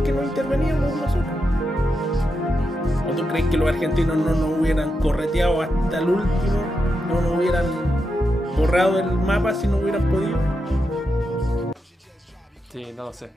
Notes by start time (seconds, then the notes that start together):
Already playing: D#3 F3 G#3 C4 F4 G#4
0.00 F1
0.53 F1
0.71 F1
1.06 F1
1.42 F1
1.60 A#4
1.78 F1
2.14 D#1
2.31 D#4 F4
2.49 F1
2.85 F1
3.03 F4
3.38 F1
3.56 F1
3.92 F1
4.10 D#4
4.28 F1
4.64 F1
4.99 D#1
5.17 D#3 F3 F#3 A#3 F4 A#4
5.35 D#1
5.71 D#1
6.24 D#1
6.42 D#1
6.78 D#1
7.13 D#1
7.32 C5
7.49 D#1
7.85 C#2
8.03 C#3 F3 C4 G#4
8.20 A#1
8.56 A#1
8.74 F4
9.10 A#1
9.28 A#1
9.46 D3 E3 G3 C4 E4
9.63 C2
9.81 E4
9.99 C2
10.35 G1
10.70 C2
10.88 A#2 C#3 F3 C#4 F4 A#4
11.06 A#1
11.42 A#1